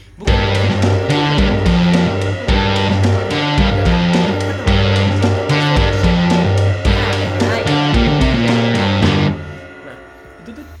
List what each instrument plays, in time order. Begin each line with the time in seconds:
0.25 distorted electric guitar G2, transistor combo organ G4 A#4 D5, kick, ride
0.55 ride
0.70 distorted electric guitar G2, snare
0.82 transistor combo organ G4 A#4 D5, snare, ride
1.09 distorted electric guitar D3, ride
1.37 distorted electric guitar G2, transistor combo organ G4 A#4 D5, kick, ride
1.51 distorted electric guitar G2
1.66 distorted electric guitar F2, kick, snare, ride
1.92 transistor combo organ G4 A#4 D5, snare, ride
2.07 distorted electric guitar G2
2.21 ride
2.47 distorted electric guitar G2, transistor combo organ G4 A#4 D5, kick, ride
2.76 ride
2.90 distorted electric guitar G2, snare
3.02 transistor combo organ G4 A#4 D5, snare, ride
3.30 distorted electric guitar D3, ride
3.58 distorted electric guitar G2, transistor combo organ G4 A#4 F5, kick, ride
3.71 distorted electric guitar G2
3.85 distorted electric guitar F2, kick, ride
4.12 transistor combo organ G4 A#4 D5, snare, ride
4.26 distorted electric guitar G2
4.40 ride
4.64 distorted electric guitar G2, transistor combo organ G4 A#4 D5, kick, ride
4.96 ride
5.08 distorted electric guitar G2, snare
5.20 transistor combo organ G4 A#4 D5, snare, ride
5.49 distorted electric guitar D3, ride
5.76 distorted electric guitar G2, transistor combo organ G4 A#4 D5, kick, ride
5.90 distorted electric guitar G2
6.03 distorted electric guitar F2, kick, ride
6.30 transistor combo organ G4 A#4 D5, snare, ride
6.44 distorted electric guitar G2
6.57 ride
6.85 distorted electric guitar G2, transistor combo organ G4 A#4 D5, kick, ride
7.13 ride
7.26 distorted electric guitar G2
7.38 transistor combo organ G4 A#4 D5, snare, ride
7.66 distorted electric guitar D3, transistor combo organ F5, ride
7.93 distorted electric guitar A#2, transistor combo organ G4 A#4 D5 G5, kick, ride
8.08 distorted electric guitar D3
8.20 distorted electric guitar C3, transistor combo organ A#5, kick, ride
8.34 distorted electric guitar A#2
8.46 transistor combo organ G4 A#4 D5 A#5, snare, ride
8.75 distorted electric guitar G2, ride
9.02 distorted electric guitar G2 D3 G3, transistor combo organ G4 A#4 D5, snare, floor tom, china